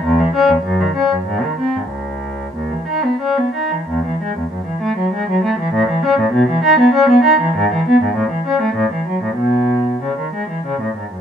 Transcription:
0.04 0.18 E2 medium
0.20 0.34 E3 medium
0.35 0.49 C#4 medium
0.49 0.64 E2 medium
0.63 0.78 F#2 medium
0.81 0.95 D#3 medium
0.95 1.10 C#4 medium
1.12 1.26 F#2 medium
1.25 1.41 G#2 medium
1.43 1.58 D#3 medium
1.60 1.74 C4 medium
1.76 1.91 G#2 soft
1.90 2.54 C#2 soft
2.55 2.71 D#2 soft
2.71 2.87 E3 soft
2.88 3.03 D#4 soft
3.04 3.20 B3 soft
3.21 3.37 C#4 soft
3.38 3.54 B3 soft
3.55 3.71 D#4 soft
3.71 3.88 E3 soft
3.89 4.05 E2 medium
4.06 4.21 E3 soft
4.23 4.37 G#3 medium
4.38 4.52 E2 soft
4.52 4.67 F#2 medium
4.66 4.82 E3 medium
4.82 4.98 A3 medium
4.98 5.13 F#3 medium
5.13 5.29 G#3 medium
5.30 5.44 F#3 medium
5.44 5.59 A3 medium
5.59 5.74 E3 medium
5.74 5.89 A2 medium
5.89 6.04 E3 medium
6.05 6.19 C#4 medium
6.20 6.34 A2 medium
6.33 6.48 B2 medium
6.49 6.64 E3 medium
6.64 6.78 D#4 medium
6.80 6.94 B3 medium
6.94 7.08 C#4 medium
7.09 7.24 B3 medium
7.24 7.38 D#4 medium
7.40 7.55 E3 medium
7.57 7.71 G#2 medium
7.72 7.86 E3 medium
7.88 8.01 B3 medium
8.03 8.16 G#2 medium
8.16 8.30 A2 medium
8.31 8.45 E3 medium
8.47 8.61 C#4 medium
8.62 8.76 A3 medium
8.75 8.90 A2 medium
8.92 9.06 E3 medium
9.08 9.22 F#3 soft
9.23 9.38 A2 soft
9.37 10.00 B2 medium
10.02 10.17 C#3 medium
10.18 10.33 D#3 soft
10.34 10.49 G#3 soft
10.50 10.64 E3 soft
10.66 10.80 C#3 soft
10.81 10.96 A2 soft
10.97 11.11 G#2 soft
11.12 11.20 F#2 soft

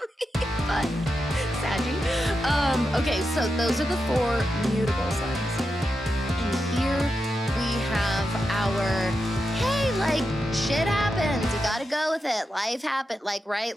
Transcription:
0.35 0.56 A1 medium
0.35 0.57 A2 medium
0.35 0.58 E3 loud
0.35 0.58 A3 loud
0.35 kick loud
0.35 ride loud
0.59 0.80 G1 medium
0.59 0.81 G2 medium
0.59 0.81 D3 medium
0.59 0.81 G3 loud
0.59 kick loud
0.59 ride medium
0.82 1.04 A1 medium
0.82 1.01 A2 medium
0.82 1.01 E3 medium
0.82 snare loud
0.82 ride loud
1.06 1.28 D2 medium
1.06 1.29 D3 medium
1.06 1.29 A3 loud
1.06 1.29 D4 loud
1.06 kick loud
1.06 ride medium
1.30 1.52 A1 loud
1.30 1.52 A2 medium
1.30 1.53 E3 medium
1.30 1.53 A3 loud
1.30 kick loud
1.30 ride loud
1.53 1.75 G1 medium
1.53 1.76 G2 medium
1.53 1.76 D3 medium
1.53 1.77 G3 medium
1.53 ride medium
1.77 1.99 D2 loud
1.77 2.00 D3 medium
1.77 2.00 A3 loud
1.77 2.01 D4 medium
1.77 snare loud
1.77 ride loud
2.02 2.46 A1 loud
2.02 2.48 A2 medium
2.02 2.48 E3 medium
2.02 2.48 A3 loud
2.02 kick loud
2.02 ride medium
2.26 kick loud
2.26 ride loud
2.50 2.93 D2 medium
2.50 2.96 D3 medium
2.50 2.96 A3 medium
2.50 2.96 D4 medium
2.50 kick loud
2.50 ride medium
2.73 snare loud
2.73 ride medium
2.97 3.64 D#2 medium
2.97 3.68 D#3 medium
2.97 3.68 A#3 loud
2.97 3.68 D#4 loud
2.97 kick loud
2.97 ride medium
3.21 ride medium
3.44 ride medium
3.68 4.12 D2 loud
3.68 4.15 D3 medium
3.68 4.16 A3 medium
3.68 4.16 D4 loud
3.68 snare loud
3.68 ride loud
3.92 ride medium
4.16 4.38 C2 loud
4.16 4.39 C3 loud
4.16 4.39 G3 loud
4.16 4.39 C4 loud
4.16 kick loud
4.16 ride loud
4.39 4.62 A1 loud
4.39 4.62 A2 medium
4.39 4.63 E3 medium
4.39 4.63 A3 loud
4.39 kick loud
4.39 ride medium
4.63 4.86 C2 medium
4.63 4.82 C3 medium
4.63 4.82 G3 medium
4.63 snare loud
4.63 ride medium
4.87 5.10 F2 loud
4.87 5.10 F3 loud
4.87 5.10 C4 loud
4.87 5.10 F4 loud
4.87 kick loud
4.87 ride medium
5.10 5.33 C2 medium
5.10 5.34 C3 loud
5.10 5.34 G3 loud
5.10 5.34 C4 loud
5.10 kick loud
5.10 ride loud
5.35 5.57 A1 medium
5.35 5.58 A2 medium
5.35 5.58 E3 loud
5.35 5.58 A3 loud
5.35 ride medium
5.58 5.81 F2 loud
5.58 5.82 F3 loud
5.58 5.82 C4 loud
5.58 5.82 F4 loud
5.58 snare loud
5.58 ride loud
5.82 6.27 C2 loud
5.82 6.29 C3 medium
5.82 6.29 G3 medium
5.82 6.29 C4 loud
5.82 kick loud
5.82 ride medium
6.06 kick loud
6.06 ride loud
6.29 6.74 F2 medium
6.29 6.76 F3 medium
6.29 6.76 C4 loud
6.29 6.76 F4 medium
6.29 kick loud
6.29 ride medium
6.52 snare loud
6.52 ride loud
6.76 6.99 F2 loud
6.76 7.00 F3 medium
6.76 7.00 C4 loud
6.76 7.00 F4 loud
6.76 kick loud
6.76 ride medium
7.00 7.45 A2 medium
7.00 7.47 A3 medium
7.00 7.48 E4 medium
7.00 7.48 A4 loud
7.00 kick loud
7.00 ride medium
7.24 ride medium
7.48 7.92 C2 medium
7.48 7.94 C3 medium
7.48 7.95 G3 medium
7.48 7.95 C4 loud
7.48 kick loud
7.48 ride loud
7.72 ride medium
7.94 11.33 A1 loud
7.94 11.41 A2 medium
7.94 11.43 E3 medium
7.94 11.45 A3 loud
7.94 kick loud
7.94 crash medium
8.18 kick medium
8.18 crash soft
8.31 crash soft
8.42 kick medium
8.42 crash soft
8.54 crash soft
8.66 kick medium
8.66 crash soft
8.78 crash medium
8.89 kick medium
8.89 crash soft
9.01 crash soft
9.13 kick medium
9.13 crash soft
9.25 crash medium
9.36 kick medium
9.36 crash soft
9.48 crash medium
9.60 kick medium
9.60 crash soft
9.72 crash medium
9.83 kick medium
9.83 crash medium
9.95 crash medium
10.08 snare medium
10.19 snare medium
10.30 high tom medium
10.42 high tom medium
10.53 high tom medium
10.65 mid tom loud
10.77 mid tom loud
10.89 mid tom loud
11.01 mid tom loud
11.12 mid tom loud
11.25 floor tom loud
11.36 floor tom loud
11.41 11.63 A1 loud
11.41 11.63 A2 medium
11.41 11.64 E3 medium
11.41 kick loud
11.41 snare loud
11.41 crash loud
11.46 11.65 A3 loud

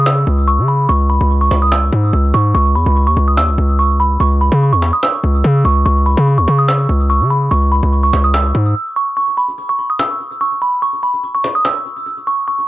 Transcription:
0.00 0.25 C#3 loud
0.06 0.45 E6 medium
0.06 cajon slap loud
0.17 cajon slap soft
0.27 0.60 C#2 loud
0.27 cajon slap soft
0.38 cajon slap soft
0.48 0.67 C#6 medium
0.48 cajon slap soft
0.59 0.88 C#3 loud
0.59 cajon slap soft
0.68 0.87 B5 medium
0.68 cajon slap soft
0.89 1.19 C#2 loud
0.89 1.08 C#6 medium
0.89 cajon slap soft
1.00 cajon slap soft
1.10 1.39 B5 medium
1.10 cajon slap soft
1.21 1.50 C#2 loud
1.21 cajon slap soft
1.30 cajon slap soft
1.41 1.60 C#6 medium
1.41 cajon slap soft
1.51 1.91 C#2 loud
1.51 cajon slap medium
1.62 1.71 D#6 medium
1.72 2.30 E6 medium
1.72 cajon slap loud
1.83 cajon slap soft
1.92 2.12 G#2 loud
1.92 cajon slap soft
2.04 cajon slap soft
2.13 2.33 C#2 loud
2.13 cajon slap soft
2.24 cajon slap soft
2.34 2.54 G#2 loud
2.34 2.53 C#6 medium
2.34 cajon slap soft
2.55 2.77 C#2 loud
2.55 2.74 C#6 medium
2.55 cajon slap soft
2.66 cajon slap soft
2.75 2.86 E2 loud
2.75 3.05 B5 medium
2.75 cajon slap soft
2.86 3.09 C#2 loud
2.86 cajon slap soft
2.96 cajon slap soft
3.07 3.16 D#2 loud
3.07 3.26 C#6 medium
3.07 cajon slap soft
3.17 3.39 C#2 loud
3.17 cajon slap soft
3.28 3.37 D#6 medium
3.37 3.50 D#2 medium
3.37 3.76 E6 loud
3.37 cajon slap loud
3.48 3.58 C#2 loud
3.48 cajon slap soft
3.58 4.18 C#2 loud
3.58 cajon slap soft
3.69 cajon slap soft
3.79 3.98 C#6 medium
3.79 cajon slap medium
3.90 cajon slap soft
4.00 4.19 B5 medium
4.00 cajon slap soft
4.20 4.51 C#2 loud
4.20 4.39 C#6 medium
4.20 cajon slap soft
4.31 cajon slap soft
4.41 4.71 B5 medium
4.41 cajon slap soft
4.52 4.74 C#3 loud
4.52 cajon slap soft
4.62 cajon slap soft
4.72 4.92 E2 loud
4.72 4.91 C#6 medium
4.72 cajon slap soft
4.82 cajon slap medium
4.93 5.02 D#6 medium
5.03 5.61 E6 medium
5.03 cajon slap loud
5.14 cajon slap soft
5.24 5.43 C#2 loud
5.24 cajon slap soft
5.35 cajon slap soft
5.44 5.64 C#3 loud
5.44 cajon slap soft
5.55 cajon slap soft
5.65 5.85 C#2 loud
5.65 5.84 C#6 medium
5.65 cajon slap soft
5.86 6.16 C#2 loud
5.86 6.04 C#6 medium
5.86 cajon slap soft
5.97 cajon slap soft
6.06 6.36 B5 medium
6.06 cajon slap soft
6.17 6.39 C#3 loud
6.17 cajon slap soft
6.27 cajon slap soft
6.38 6.47 D#2 loud
6.38 6.57 C#6 medium
6.38 cajon slap soft
6.48 6.87 C#3 loud
6.48 cajon slap soft
6.59 6.68 D#6 medium
6.68 7.07 E6 medium
6.68 cajon slap loud
6.80 cajon slap soft
6.89 7.22 C#2 loud
6.89 cajon slap soft
7.00 cajon slap soft
7.10 7.29 C#6 medium
7.10 cajon slap soft
7.21 7.50 C#3 loud
7.21 cajon slap soft
7.30 7.49 B5 medium
7.30 cajon slap soft
7.51 7.82 C#2 loud
7.51 7.70 C#6 medium
7.51 cajon slap soft
7.62 cajon slap soft
7.72 8.02 B5 medium
7.72 cajon slap soft
7.83 8.12 C#2 loud
7.83 cajon slap soft
7.93 cajon slap soft
8.03 8.22 C#6 medium
8.03 cajon slap soft
8.13 8.53 C#2 loud
8.13 cajon slap medium
8.24 8.33 D#6 medium
8.34 8.92 E6 medium
8.34 cajon slap loud
8.45 cajon slap soft
8.55 8.75 G#2 loud
8.55 cajon slap soft
8.66 cajon slap soft
8.96 9.15 C#6 medium
9.17 9.36 C#6 medium
9.17 cajon slap soft
9.28 cajon slap soft
9.37 9.67 B5 medium
9.37 cajon slap soft
9.48 cajon slap soft
9.58 cajon slap soft
9.69 9.88 C#6 medium
9.69 cajon slap soft
9.79 cajon slap soft
9.90 9.99 D#6 medium
9.99 10.38 E6 medium
9.99 cajon slap loud
10.10 cajon slap soft
10.20 cajon slap soft
10.31 cajon slap soft
10.41 10.60 C#6 medium
10.41 cajon slap soft
10.52 cajon slap soft
10.62 10.81 B5 medium
10.62 cajon slap soft
10.82 11.01 C#6 medium
10.82 cajon slap soft
10.93 cajon slap soft
11.03 11.33 B5 medium
11.03 cajon slap soft
11.14 cajon slap soft
11.24 cajon slap soft
11.35 11.54 C#6 medium
11.35 cajon slap soft
11.44 cajon slap medium
11.55 11.64 D#6 medium
11.65 12.23 E6 medium
11.65 cajon slap loud
11.76 cajon slap soft
11.86 cajon slap soft
11.97 cajon slap soft
12.06 cajon slap soft
12.17 cajon slap soft
12.27 12.46 C#6 medium
12.27 cajon slap soft
12.48 12.67 C#6 medium
12.48 cajon slap soft
12.59 cajon slap soft

